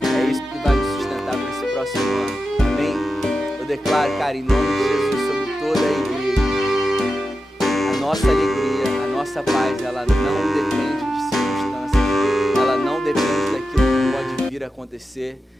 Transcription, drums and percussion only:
0, 0, Header, 1, 2, 480
1, 0, Start_track
1, 0, Tempo, 635593
1, 510, Time_signature, 3, 2, 24, 8
1, 2907, Tempo, 626959
1, 5787, Tempo, 614754
1, 11163, End_track
2, 0, Start_track
2, 0, Title_t, "Drums"
2, 28, Note_on_c, 9, 38, 63
2, 28, Note_on_c, 9, 51, 46
2, 104, Note_off_c, 9, 38, 0
2, 104, Note_off_c, 9, 51, 0
2, 511, Note_on_c, 9, 36, 95
2, 513, Note_on_c, 9, 51, 42
2, 587, Note_off_c, 9, 36, 0
2, 589, Note_off_c, 9, 51, 0
2, 1001, Note_on_c, 9, 51, 50
2, 1077, Note_off_c, 9, 51, 0
2, 1474, Note_on_c, 9, 38, 58
2, 1474, Note_on_c, 9, 51, 47
2, 1549, Note_off_c, 9, 38, 0
2, 1549, Note_off_c, 9, 51, 0
2, 1721, Note_on_c, 9, 51, 49
2, 1797, Note_off_c, 9, 51, 0
2, 1957, Note_on_c, 9, 36, 78
2, 1961, Note_on_c, 9, 51, 49
2, 2033, Note_off_c, 9, 36, 0
2, 2036, Note_off_c, 9, 51, 0
2, 2435, Note_on_c, 9, 51, 51
2, 2511, Note_off_c, 9, 51, 0
2, 2911, Note_on_c, 9, 38, 68
2, 2911, Note_on_c, 9, 51, 49
2, 2988, Note_off_c, 9, 38, 0
2, 2988, Note_off_c, 9, 51, 0
2, 3398, Note_on_c, 9, 36, 88
2, 3400, Note_on_c, 9, 51, 46
2, 3475, Note_off_c, 9, 36, 0
2, 3476, Note_off_c, 9, 51, 0
2, 3879, Note_on_c, 9, 51, 48
2, 3955, Note_off_c, 9, 51, 0
2, 4360, Note_on_c, 9, 38, 72
2, 4360, Note_on_c, 9, 51, 40
2, 4437, Note_off_c, 9, 38, 0
2, 4437, Note_off_c, 9, 51, 0
2, 4592, Note_on_c, 9, 51, 39
2, 4668, Note_off_c, 9, 51, 0
2, 4831, Note_on_c, 9, 51, 46
2, 4834, Note_on_c, 9, 36, 85
2, 4908, Note_off_c, 9, 51, 0
2, 4911, Note_off_c, 9, 36, 0
2, 5307, Note_on_c, 9, 51, 50
2, 5383, Note_off_c, 9, 51, 0
2, 5781, Note_on_c, 9, 38, 59
2, 5781, Note_on_c, 9, 51, 50
2, 5859, Note_off_c, 9, 38, 0
2, 5859, Note_off_c, 9, 51, 0
2, 6028, Note_on_c, 9, 38, 39
2, 6106, Note_off_c, 9, 38, 0
2, 6193, Note_on_c, 9, 38, 63
2, 6271, Note_off_c, 9, 38, 0
2, 6275, Note_on_c, 9, 36, 81
2, 6281, Note_on_c, 9, 51, 55
2, 6353, Note_off_c, 9, 36, 0
2, 6359, Note_off_c, 9, 51, 0
2, 6758, Note_on_c, 9, 51, 57
2, 6837, Note_off_c, 9, 51, 0
2, 7240, Note_on_c, 9, 38, 62
2, 7240, Note_on_c, 9, 51, 44
2, 7318, Note_off_c, 9, 38, 0
2, 7318, Note_off_c, 9, 51, 0
2, 7485, Note_on_c, 9, 51, 46
2, 7563, Note_off_c, 9, 51, 0
2, 7719, Note_on_c, 9, 51, 48
2, 7721, Note_on_c, 9, 36, 101
2, 7797, Note_off_c, 9, 51, 0
2, 7800, Note_off_c, 9, 36, 0
2, 8204, Note_on_c, 9, 51, 53
2, 8282, Note_off_c, 9, 51, 0
2, 8684, Note_on_c, 9, 38, 58
2, 8684, Note_on_c, 9, 51, 53
2, 8762, Note_off_c, 9, 38, 0
2, 8762, Note_off_c, 9, 51, 0
2, 9161, Note_on_c, 9, 51, 55
2, 9163, Note_on_c, 9, 36, 93
2, 9239, Note_off_c, 9, 51, 0
2, 9241, Note_off_c, 9, 36, 0
2, 9647, Note_on_c, 9, 51, 57
2, 9725, Note_off_c, 9, 51, 0
2, 10127, Note_on_c, 9, 38, 67
2, 10127, Note_on_c, 9, 51, 48
2, 10205, Note_off_c, 9, 38, 0
2, 10205, Note_off_c, 9, 51, 0
2, 10358, Note_on_c, 9, 51, 40
2, 10437, Note_off_c, 9, 51, 0
2, 10597, Note_on_c, 9, 36, 91
2, 10599, Note_on_c, 9, 51, 56
2, 10675, Note_off_c, 9, 36, 0
2, 10677, Note_off_c, 9, 51, 0
2, 11075, Note_on_c, 9, 51, 52
2, 11153, Note_off_c, 9, 51, 0
2, 11163, End_track
0, 0, End_of_file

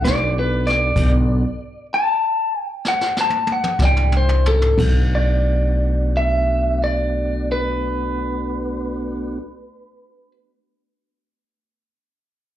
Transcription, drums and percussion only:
0, 0, Header, 1, 2, 480
1, 0, Start_track
1, 0, Key_signature, 2, "minor"
1, 0, Tempo, 614754
1, 753, Time_signature, 12, 3, 24, 8
1, 1719, Tempo, 642398
1, 3159, Tempo, 674157
1, 9166, End_track
2, 0, Start_track
2, 0, Title_t, "Drums"
2, 36, Note_on_c, 9, 42, 63
2, 53, Note_on_c, 9, 38, 92
2, 114, Note_off_c, 9, 42, 0
2, 131, Note_off_c, 9, 38, 0
2, 520, Note_on_c, 9, 42, 50
2, 537, Note_on_c, 9, 38, 28
2, 598, Note_off_c, 9, 42, 0
2, 615, Note_off_c, 9, 38, 0
2, 749, Note_on_c, 9, 36, 89
2, 752, Note_on_c, 9, 42, 57
2, 752, Note_on_c, 9, 49, 59
2, 827, Note_off_c, 9, 36, 0
2, 830, Note_off_c, 9, 42, 0
2, 830, Note_off_c, 9, 49, 0
2, 2202, Note_on_c, 9, 38, 48
2, 2277, Note_off_c, 9, 38, 0
2, 2324, Note_on_c, 9, 38, 48
2, 2399, Note_off_c, 9, 38, 0
2, 2441, Note_on_c, 9, 38, 57
2, 2515, Note_off_c, 9, 38, 0
2, 2540, Note_on_c, 9, 48, 49
2, 2615, Note_off_c, 9, 48, 0
2, 2667, Note_on_c, 9, 48, 61
2, 2741, Note_off_c, 9, 48, 0
2, 2792, Note_on_c, 9, 47, 55
2, 2867, Note_off_c, 9, 47, 0
2, 2907, Note_on_c, 9, 36, 74
2, 2908, Note_on_c, 9, 47, 66
2, 2925, Note_on_c, 9, 38, 71
2, 2982, Note_off_c, 9, 36, 0
2, 2983, Note_off_c, 9, 47, 0
2, 3000, Note_off_c, 9, 38, 0
2, 3037, Note_on_c, 9, 45, 64
2, 3111, Note_off_c, 9, 45, 0
2, 3153, Note_on_c, 9, 45, 68
2, 3224, Note_off_c, 9, 45, 0
2, 3272, Note_on_c, 9, 43, 61
2, 3343, Note_off_c, 9, 43, 0
2, 3394, Note_on_c, 9, 43, 80
2, 3465, Note_off_c, 9, 43, 0
2, 3507, Note_on_c, 9, 43, 67
2, 3578, Note_off_c, 9, 43, 0
2, 3627, Note_on_c, 9, 36, 84
2, 3631, Note_on_c, 9, 49, 63
2, 3699, Note_off_c, 9, 36, 0
2, 3702, Note_off_c, 9, 49, 0
2, 9166, End_track
0, 0, End_of_file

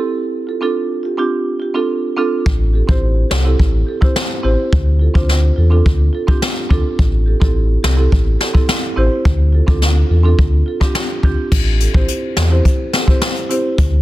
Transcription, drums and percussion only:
0, 0, Header, 1, 2, 480
1, 0, Start_track
1, 0, Key_signature, -1, "minor"
1, 0, Tempo, 566038
1, 166, Time_signature, 4, 2, 24, 8
1, 11881, End_track
2, 0, Start_track
2, 0, Title_t, "Drums"
2, 2086, Note_on_c, 9, 36, 117
2, 2171, Note_off_c, 9, 36, 0
2, 2448, Note_on_c, 9, 36, 98
2, 2533, Note_off_c, 9, 36, 0
2, 2806, Note_on_c, 9, 38, 106
2, 2890, Note_off_c, 9, 38, 0
2, 3048, Note_on_c, 9, 36, 90
2, 3133, Note_off_c, 9, 36, 0
2, 3408, Note_on_c, 9, 36, 84
2, 3493, Note_off_c, 9, 36, 0
2, 3527, Note_on_c, 9, 38, 115
2, 3612, Note_off_c, 9, 38, 0
2, 4008, Note_on_c, 9, 36, 116
2, 4092, Note_off_c, 9, 36, 0
2, 4369, Note_on_c, 9, 36, 100
2, 4453, Note_off_c, 9, 36, 0
2, 4487, Note_on_c, 9, 38, 64
2, 4572, Note_off_c, 9, 38, 0
2, 4968, Note_on_c, 9, 36, 93
2, 5053, Note_off_c, 9, 36, 0
2, 5327, Note_on_c, 9, 36, 89
2, 5412, Note_off_c, 9, 36, 0
2, 5446, Note_on_c, 9, 38, 111
2, 5531, Note_off_c, 9, 38, 0
2, 5686, Note_on_c, 9, 36, 91
2, 5771, Note_off_c, 9, 36, 0
2, 5927, Note_on_c, 9, 36, 114
2, 6012, Note_off_c, 9, 36, 0
2, 6288, Note_on_c, 9, 36, 98
2, 6373, Note_off_c, 9, 36, 0
2, 6648, Note_on_c, 9, 38, 107
2, 6732, Note_off_c, 9, 38, 0
2, 6888, Note_on_c, 9, 36, 94
2, 6973, Note_off_c, 9, 36, 0
2, 7128, Note_on_c, 9, 38, 74
2, 7212, Note_off_c, 9, 38, 0
2, 7247, Note_on_c, 9, 36, 93
2, 7332, Note_off_c, 9, 36, 0
2, 7367, Note_on_c, 9, 38, 108
2, 7452, Note_off_c, 9, 38, 0
2, 7846, Note_on_c, 9, 36, 113
2, 7931, Note_off_c, 9, 36, 0
2, 8208, Note_on_c, 9, 36, 99
2, 8292, Note_off_c, 9, 36, 0
2, 8325, Note_on_c, 9, 38, 62
2, 8410, Note_off_c, 9, 38, 0
2, 8808, Note_on_c, 9, 36, 97
2, 8893, Note_off_c, 9, 36, 0
2, 9167, Note_on_c, 9, 36, 91
2, 9167, Note_on_c, 9, 37, 94
2, 9252, Note_off_c, 9, 36, 0
2, 9252, Note_off_c, 9, 37, 0
2, 9285, Note_on_c, 9, 38, 112
2, 9370, Note_off_c, 9, 38, 0
2, 9526, Note_on_c, 9, 36, 90
2, 9611, Note_off_c, 9, 36, 0
2, 9766, Note_on_c, 9, 49, 95
2, 9767, Note_on_c, 9, 36, 119
2, 9850, Note_off_c, 9, 49, 0
2, 9852, Note_off_c, 9, 36, 0
2, 10008, Note_on_c, 9, 42, 75
2, 10093, Note_off_c, 9, 42, 0
2, 10129, Note_on_c, 9, 36, 101
2, 10213, Note_off_c, 9, 36, 0
2, 10245, Note_on_c, 9, 42, 83
2, 10330, Note_off_c, 9, 42, 0
2, 10485, Note_on_c, 9, 42, 86
2, 10486, Note_on_c, 9, 38, 109
2, 10570, Note_off_c, 9, 42, 0
2, 10571, Note_off_c, 9, 38, 0
2, 10729, Note_on_c, 9, 36, 94
2, 10729, Note_on_c, 9, 42, 76
2, 10814, Note_off_c, 9, 36, 0
2, 10814, Note_off_c, 9, 42, 0
2, 10967, Note_on_c, 9, 42, 82
2, 10968, Note_on_c, 9, 38, 75
2, 11052, Note_off_c, 9, 38, 0
2, 11052, Note_off_c, 9, 42, 0
2, 11089, Note_on_c, 9, 36, 85
2, 11174, Note_off_c, 9, 36, 0
2, 11205, Note_on_c, 9, 42, 75
2, 11207, Note_on_c, 9, 38, 117
2, 11290, Note_off_c, 9, 42, 0
2, 11292, Note_off_c, 9, 38, 0
2, 11327, Note_on_c, 9, 42, 44
2, 11412, Note_off_c, 9, 42, 0
2, 11450, Note_on_c, 9, 42, 79
2, 11534, Note_off_c, 9, 42, 0
2, 11688, Note_on_c, 9, 36, 122
2, 11688, Note_on_c, 9, 42, 72
2, 11773, Note_off_c, 9, 36, 0
2, 11773, Note_off_c, 9, 42, 0
2, 11881, End_track
0, 0, End_of_file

